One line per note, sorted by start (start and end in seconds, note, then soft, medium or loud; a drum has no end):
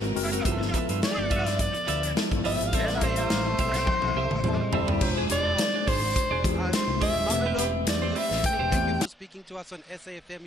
0.00 0.11 G#1 medium
0.00 0.12 G#3 medium
0.00 0.12 C4 medium
0.00 0.13 F#4 medium
0.00 0.13 A#4 medium
0.00 muted clean electric guitar stroke soft
0.00 closed hi-hat soft
0.15 0.40 F#1 medium
0.15 0.41 G#3 medium
0.15 0.41 C4 medium
0.15 0.41 F#4 medium
0.15 0.41 A#4 medium
0.15 muted clean electric guitar stroke soft
0.15 open hi-hat medium
0.32 0.44 C4 medium
0.32 0.43 F#4 medium
0.32 0.43 A#4 medium
0.32 closed hi-hat soft
0.44 0.68 G1 loud
0.44 1.43 F3 medium
0.44 1.43 B3 medium
0.44 1.43 E4 medium
0.44 0.61 F4 medium
0.44 0.52 G4 medium
0.44 0.61 B4 medium
0.44 0.62 E5 medium
0.44 kick loud
0.44 closed hi-hat medium
0.52 1.47 A4 medium
0.62 snare soft
0.74 0.86 F4 medium
0.74 0.87 B4 medium
0.74 0.87 E5 medium
0.74 kick medium
0.74 closed hi-hat medium
0.89 1.00 G2 medium
0.89 1.01 F4 medium
0.89 1.00 B4 medium
0.89 1.00 E5 medium
0.89 closed hi-hat medium
1.02 1.56 D5 medium
1.02 muted clean electric guitar stroke soft
1.02 snare loud
1.17 1.28 G1 medium
1.17 muted clean electric guitar stroke soft
1.30 1.67 G2 loud
1.30 1.45 F4 medium
1.30 1.45 B4 medium
1.30 1.44 E5 medium
1.30 kick medium
1.30 closed hi-hat medium
1.45 1.57 F4 soft
1.45 1.57 B4 soft
1.45 1.56 E5 soft
1.45 snare soft
1.45 closed hi-hat medium
1.59 2.13 D5 loud
1.59 kick medium
1.59 closed hi-hat medium
1.74 muted clean electric guitar stroke soft
1.74 closed hi-hat soft
1.87 2.11 D2 medium
1.87 2.04 F4 medium
1.87 2.03 B4 medium
1.87 2.02 E5 medium
1.87 closed hi-hat medium
2.03 muted clean electric guitar stroke soft
2.03 closed hi-hat medium
2.16 2.41 F3 medium
2.16 2.41 B3 medium
2.16 2.41 E4 medium
2.16 2.41 A4 medium
2.16 snare loud
2.32 2.42 G1 medium
2.32 muted clean electric guitar stroke soft
2.32 kick medium
2.32 closed hi-hat soft
2.44 2.58 G1 medium
2.44 2.70 F3 medium
2.44 2.70 B3 medium
2.44 2.70 E4 medium
2.44 2.61 F4 medium
2.44 2.70 G4 medium
2.44 2.61 B4 medium
2.44 2.69 E5 loud
2.44 2.59 E5 medium
2.44 open hi-hat medium
2.60 2.71 G#1 medium
2.60 muted clean electric guitar stroke soft
2.60 closed hi-hat medium
2.67 2.77 F5 medium
2.73 2.97 A1 loud
2.73 3.72 G3 medium
2.73 3.72 C4 medium
2.73 3.72 E4 medium
2.73 2.90 G4 medium
2.73 3.72 A4 medium
2.73 2.90 C5 medium
2.73 2.90 E5 medium
2.73 2.87 E5 medium
2.73 kick loud
2.73 closed hi-hat medium
2.85 2.96 D5 medium
2.85 snare soft
2.85 closed hi-hat soft
2.95 3.05 E5 medium
3.01 3.25 A1 medium
3.01 3.15 G4 medium
3.01 4.74 C5 loud
3.01 3.15 C5 medium
3.01 3.16 E5 medium
3.01 kick medium
3.01 closed hi-hat medium
3.16 3.29 G4 medium
3.16 3.29 C5 medium
3.16 3.28 E5 medium
3.16 closed hi-hat medium
3.30 3.54 A1 medium
3.30 muted clean electric guitar stroke soft
3.30 snare loud
3.47 muted clean electric guitar stroke soft
3.59 3.82 B1 medium
3.59 3.75 G4 medium
3.59 3.75 C5 medium
3.59 3.74 E5 medium
3.59 kick medium
3.59 closed hi-hat medium
3.74 3.86 G4 soft
3.74 3.86 C5 soft
3.74 3.86 E5 medium
3.74 snare soft
3.74 closed hi-hat medium
3.87 kick medium
3.87 high tom medium
4.02 4.14 B1 medium
4.02 muted clean electric guitar stroke soft
4.02 high tom soft
4.16 4.28 C2 medium
4.16 4.33 G4 medium
4.16 4.32 C5 medium
4.16 4.31 E5 medium
4.31 4.42 A1 medium
4.31 muted clean electric guitar stroke soft
4.31 mid tom medium
4.44 4.57 E2 medium
4.44 4.69 G3 medium
4.44 4.69 C4 medium
4.44 4.70 E4 medium
4.44 4.70 C5 medium
4.44 muted clean electric guitar stroke soft
4.44 mid tom medium
4.61 muted clean electric guitar stroke soft
4.73 4.85 E1 medium
4.73 4.98 G3 medium
4.73 4.98 C4 medium
4.73 4.98 E4 medium
4.73 4.90 G4 medium
4.73 4.98 A4 medium
4.73 4.89 C5 medium
4.73 4.88 E5 medium
4.73 floor tom medium
4.88 4.99 D#1 medium
4.88 muted clean electric guitar stroke soft
4.88 floor tom medium
5.01 5.25 E1 loud
5.01 6.00 G#3 medium
5.01 6.00 D4 medium
5.01 6.00 F4 medium
5.01 6.00 C5 medium
5.01 muted clean electric guitar stroke soft
5.01 kick loud
5.01 crash medium
5.17 5.29 D4 medium
5.17 5.30 G#4 medium
5.17 5.30 C5 medium
5.30 5.53 E1 medium
5.30 5.43 D4 medium
5.30 5.43 G#4 medium
5.30 5.43 C5 medium
5.30 5.90 D5 loud
5.30 closed hi-hat medium
5.46 muted clean electric guitar stroke soft
5.58 muted clean electric guitar stroke soft
5.58 snare loud
5.58 closed hi-hat loud
5.74 5.86 D4 soft
5.74 5.85 G#4 medium
5.74 5.85 D5 medium
5.87 6.11 G#1 medium
5.87 6.03 D4 medium
5.87 6.02 G#4 medium
5.87 6.02 C5 loud
5.87 6.45 C5 loud
5.87 kick medium
5.87 open hi-hat medium
6.03 muted clean electric guitar stroke soft
6.16 muted clean electric guitar stroke soft
6.16 kick medium
6.16 closed hi-hat medium
6.31 6.42 E1 medium
6.31 6.43 D4 medium
6.31 6.44 G#4 medium
6.31 6.45 D5 medium
6.44 6.68 E2 loud
6.44 6.93 G#3 medium
6.44 6.94 D4 medium
6.44 6.94 F4 medium
6.44 6.52 G4 medium
6.44 muted clean electric guitar stroke soft
6.44 kick medium
6.44 closed hi-hat medium
6.51 6.97 G#4 medium
6.60 muted clean electric guitar stroke soft
6.73 7.00 C5 medium
6.73 snare loud
6.73 closed hi-hat medium
6.88 6.98 C2 medium
6.88 muted clean electric guitar stroke soft
7.01 7.16 E1 medium
7.01 7.26 G#3 medium
7.01 7.17 D4 medium
7.01 7.26 D4 medium
7.01 7.26 F4 medium
7.01 7.17 G#4 medium
7.01 7.26 C5 medium
7.01 7.17 D5 medium
7.01 7.55 E5 loud
7.01 kick medium
7.01 open hi-hat medium
7.16 7.27 D#1 medium
7.16 muted clean electric guitar stroke soft
7.29 7.53 E1 loud
7.29 8.28 A3 medium
7.29 8.28 C4 medium
7.29 8.28 G4 medium
7.29 7.37 A4 medium
7.29 muted clean electric guitar stroke soft
7.29 closed hi-hat medium
7.37 8.32 B4 medium
7.46 7.57 C4 medium
7.46 7.58 G4 medium
7.46 7.58 B4 medium
7.58 7.81 E1 medium
7.58 7.71 C4 medium
7.58 7.71 G4 medium
7.58 7.72 B4 medium
7.58 closed hi-hat medium
7.74 muted clean electric guitar stroke soft
7.87 8.10 E2 loud
7.87 8.20 D5 medium
7.87 muted clean electric guitar stroke soft
7.87 snare loud
7.87 closed hi-hat loud
8.02 8.14 C4 medium
8.02 8.13 G4 medium
8.02 8.13 C5 medium
8.15 8.31 C4 medium
8.15 8.30 G4 medium
8.15 8.29 B4 medium
8.15 8.45 E5 medium
8.15 open hi-hat medium
8.31 8.42 A1 loud
8.31 muted clean electric guitar stroke soft
8.31 snare soft
8.43 9.05 G5 loud
8.43 muted clean electric guitar stroke soft
8.43 kick medium
8.43 closed hi-hat medium
8.59 8.70 E1 medium
8.59 8.72 C4 medium
8.59 8.72 G4 medium
8.59 8.73 C5 medium
8.71 8.96 E2 loud
8.71 9.05 A3 medium
8.71 9.05 C4 medium
8.71 9.05 G4 medium
8.71 9.05 C5 medium
8.71 muted clean electric guitar stroke soft
8.71 kick medium
8.71 closed hi-hat medium
8.88 muted clean electric guitar stroke soft
9.01 snare loud
9.01 closed hi-hat medium